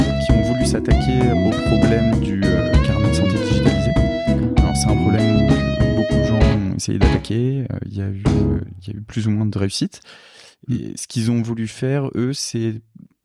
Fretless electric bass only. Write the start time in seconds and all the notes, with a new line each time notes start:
Already playing: C#2
0.30 C#2
0.46 muted fretless electric bass stroke
0.61 C#2
0.91 C#2
1.37 F#2
1.52 muted fretless electric bass stroke
1.68 C#2
2.13 C#2
2.43 C#2
2.74 C#2
3.20 F#2
3.37 muted fretless electric bass stroke
3.51 C#2
3.96 C#2
4.12 muted fretless electric bass stroke
4.27 C#2
4.58 C#2
5.04 F#2
5.19 muted fretless electric bass stroke
5.35 C#2
5.80 C#2
6.11 C#2
6.41 C#2
7.03 C#2
8.26 C#2